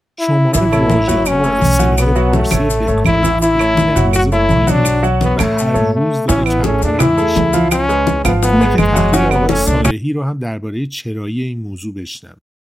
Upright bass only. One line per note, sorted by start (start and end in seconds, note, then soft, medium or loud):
0.54 1.05 A1 medium
1.08 1.59 F#1 medium
1.62 2.46 B1 medium
2.51 2.85 A1 medium
2.87 3.05 G#1 medium
3.05 3.90 A1 medium
3.96 4.46 F#1 medium
4.50 5.33 B1 medium
5.40 5.73 A1 medium
5.75 5.92 G#1 medium
6.29 6.79 A1 loud
6.82 7.32 E2 medium
7.36 8.19 C#2 medium
8.25 8.75 G#1 medium
8.78 9.62 F#1 medium
9.67 9.91 C#2 medium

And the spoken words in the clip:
شمار واجه ها و اصطلاح پارسی بکار رفته این اندازه پایینه و هر روز داره کمترم میشه. خوبه که تحلیل آقای صالحی رو هم درباره چرایی این موضوع بشنم.